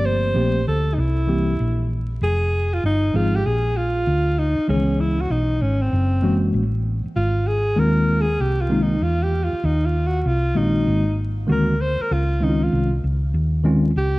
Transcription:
0.00 0.33 G1 loud
0.00 0.31 F3 medium
0.00 0.31 A3 medium
0.00 0.31 A#3 medium
0.00 0.31 C4 medium
0.00 0.35 G4 medium
0.06 0.67 C5 loud
0.34 0.65 A#1 medium
0.34 0.59 F3 medium
0.34 0.59 A3 medium
0.34 0.60 A#3 medium
0.34 0.60 C4 medium
0.34 0.60 G4 medium
0.67 0.96 D2 medium
0.67 0.96 A4 medium
0.94 1.56 C2 loud
0.94 1.01 D#4 medium
0.99 1.91 E4 medium
1.27 1.52 E3 medium
1.27 1.52 G3 medium
1.27 1.53 A#3 medium
1.27 1.53 C4 medium
1.27 1.53 G4 medium
1.60 2.18 A#1 medium
2.21 2.80 F1 loud
2.21 2.75 G#4 loud
2.74 2.83 F4 medium
2.84 3.12 G1 medium
2.84 3.17 D#4 medium
3.14 3.43 G#1 medium
3.14 3.38 F3 medium
3.14 3.38 G#3 medium
3.14 3.39 C4 medium
3.14 3.39 D#4 soft
3.14 3.38 F4 medium
3.14 3.39 G#4 medium
3.36 3.47 G4 medium
3.46 4.04 A#1 medium
3.46 3.78 G#4 loud
3.77 4.40 F4 medium
4.07 4.55 D2 medium
4.39 4.69 D#4 medium
4.58 muted fingered electric bass stroke soft
4.68 5.27 C#2 loud
4.68 4.77 D#3 medium
4.68 5.15 G#3 medium
4.68 5.16 B3 medium
4.68 5.02 C#4 medium
4.68 5.16 C#4 medium
4.68 5.16 G#4 medium
4.74 5.18 E3 medium
5.00 5.23 E4 medium
5.21 5.33 F#4 medium
5.30 5.59 B1 medium
5.30 5.63 D#4 medium
5.61 5.91 G#1 medium
5.61 5.83 C#4 medium
5.82 6.43 C4 medium
5.93 6.51 F#1 medium
6.22 6.62 E3 medium
6.22 6.62 G#3 medium
6.22 6.62 A#3 medium
6.22 6.62 C#4 medium
6.22 6.62 F#4 medium
6.54 7.02 A1 medium
7.06 muted fingered electric bass stroke soft
7.16 7.74 G#1 loud
7.16 7.49 F4 medium
7.47 7.81 G#4 loud
7.76 8.37 D#2 medium
7.76 8.24 D#3 medium
7.76 8.24 G#3 medium
7.76 8.24 A#3 medium
7.76 8.25 C4 medium
7.76 8.25 F4 medium
7.76 8.23 A#4 loud
8.21 8.42 G#4 loud
8.40 8.99 C2 medium
8.40 8.63 G4 loud
8.61 8.84 F4 medium
8.69 8.94 D#3 medium
8.69 8.95 G#3 medium
8.69 8.95 A#3 medium
8.69 8.95 C4 medium
8.69 8.95 D#4 medium
8.82 9.05 D#4 medium
9.01 9.50 E2 medium
9.01 9.25 F4 medium
9.23 9.46 G4 medium
9.44 9.67 F4 medium
9.53 muted fingered electric bass stroke soft
9.64 10.22 D#2 medium
9.64 9.87 D#4 medium
9.86 10.08 F4 medium
10.07 10.22 F#4 medium
10.22 10.55 C2 medium
10.22 10.28 F#4 medium
10.27 10.59 F4 medium
10.55 10.86 A#1 medium
10.55 11.02 D#3 medium
10.55 11.03 G#3 medium
10.55 11.03 A#3 medium
10.55 11.03 C4 medium
10.55 11.18 D#4 medium
10.55 11.03 F#4 medium
10.87 11.46 G#1 medium
11.47 11.98 D2 medium
11.47 11.72 D#3 medium
11.47 11.73 G#3 medium
11.47 11.73 A#3 medium
11.47 11.73 C4 medium
11.47 11.74 F#4 medium
11.52 11.83 A#4 medium
11.81 12.04 C5 medium
12.02 12.14 A#4 medium
12.11 12.70 C#2 medium
12.11 12.45 F4 medium
12.40 12.88 D#3 medium
12.40 12.88 G#3 medium
12.40 12.88 C4 medium
12.40 12.89 C#4 medium
12.40 12.65 D#4 medium
12.40 12.50 E4 medium
12.49 12.92 F4 medium
12.64 12.94 F4 medium
12.73 13.02 C2 medium
13.04 13.33 C#2 medium
13.34 13.93 D#2 medium
13.64 13.89 D#3 medium
13.64 13.89 G#3 medium
13.64 13.90 C4 medium
13.64 13.90 C#4 medium
13.64 13.90 F4 medium
13.96 14.19 C#2 medium
13.96 14.19 G4 loud

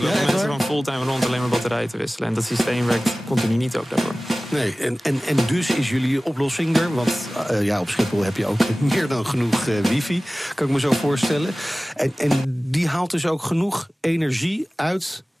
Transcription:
0.14 snare soft
0.28 snare medium
0.28 hi-hat pedal soft
0.60 snare soft
0.76 brush sweep medium
1.22 snare soft
1.22 hi-hat pedal medium
1.53 snare soft
2.14 brush sweep soft
2.59 snare medium
2.59 hi-hat pedal soft
2.90 snare soft
3.06 snare medium
3.06 hi-hat pedal soft
3.37 snare soft
3.51 brush sweep soft
3.97 snare medium
3.97 hi-hat pedal medium
4.30 snare soft
4.92 brush sweep soft
5.38 snare medium
5.38 hi-hat pedal medium
5.69 snare soft
6.30 brush sweep medium
6.75 snare medium
6.75 hi-hat pedal soft
7.07 snare soft
7.68 brush sweep soft
7.99 snare medium
8.60 snare medium
8.60 hi-hat pedal medium
8.91 snare soft
9.07 brush sweep soft
9.52 snare medium
9.52 hi-hat pedal medium
9.84 snare soft
10.46 brush sweep soft
10.91 snare medium
10.91 hi-hat pedal medium
11.23 snare soft
11.85 brush sweep soft
12.31 snare medium
12.31 hi-hat pedal medium

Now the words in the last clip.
Lopen ja, mensen van fulltime rond alleen maar batterijen te wisselen. En dat systeem werkt continu niet ook daardoor. Nee, en, en, en dus is jullie oplossing er. Want uh, ja, op Schiphol heb je ook meer dan genoeg uh, wifi. Kan ik me zo voorstellen. En, en die haalt dus ook genoeg energie uit